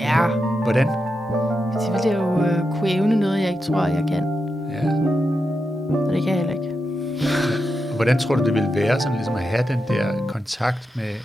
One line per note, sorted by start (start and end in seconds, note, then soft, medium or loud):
0.00 0.15 A#2 medium
0.00 0.17 A3 medium
0.00 0.18 C5 medium
0.00 0.20 D5 loud
0.00 0.62 A5 medium
0.15 1.20 A#2 medium
0.15 1.21 A3 medium
0.15 1.22 C5 medium
0.15 0.41 C6 medium
0.20 1.23 D5 medium
0.43 0.60 A#5 medium
0.62 0.85 A5 medium
0.88 1.04 G5 medium
1.06 1.47 A5 medium
1.29 2.30 A#2 medium
1.29 2.31 A3 medium
1.29 1.50 C5 medium
1.34 1.51 D5 medium
1.50 1.73 F5 medium
1.75 1.93 A4 medium
1.75 1.92 D#5 medium
1.75 1.93 F5 medium
1.94 2.18 A#4 medium
1.94 2.35 F5 medium
1.94 2.18 G5 medium
2.20 2.62 C5 medium
2.20 2.61 A5 medium
2.36 3.61 D#3 medium
2.36 3.61 D4 medium
2.36 3.62 G4 medium
2.40 3.63 F5 medium
3.68 4.73 D#3 medium
3.68 4.74 D4 medium
3.68 4.75 G4 medium
3.73 4.76 F5 medium
4.82 5.00 D#3 medium
4.82 5.02 D4 medium
4.82 5.03 G4 medium
4.87 5.04 G5 medium
5.01 5.84 D#3 medium
5.01 5.85 C#4 medium
5.01 5.86 F#4 medium
5.06 5.87 D#5 medium
5.89 7.14 D3 medium
5.89 7.14 C4 medium
5.89 7.15 F4 medium
5.94 7.16 D5 medium
7.21 8.26 D3 medium
7.21 8.27 C4 medium
7.21 7.31 E4 medium
7.26 8.29 D5 medium
7.31 8.31 F4 medium
8.12 8.52 F5 medium
8.35 9.36 D3 medium
8.35 9.36 C4 medium
8.35 8.56 F4 medium
8.40 8.55 D5 medium
8.56 8.80 F4 soft
8.56 8.80 D5 medium
8.56 8.97 G5 medium
8.82 9.00 A4 medium
8.82 8.99 F5 medium
9.00 9.24 G5 medium
9.00 9.25 A5 medium
9.26 9.68 C5 medium
9.26 9.67 A5 medium
9.88 10.32 A#2 soft
9.88 10.32 D3 soft
9.88 10.32 G3 medium
9.88 10.32 C5 medium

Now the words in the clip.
Ja. ikke? Hvordan? Det ville jeg jo øh, kunne evne noget, jeg ikke tror, jeg kan. Ja. Og det kan jeg heller ikke. ja. Og hvordan tror du, det ville være sådan ligesom at have den der kontakt med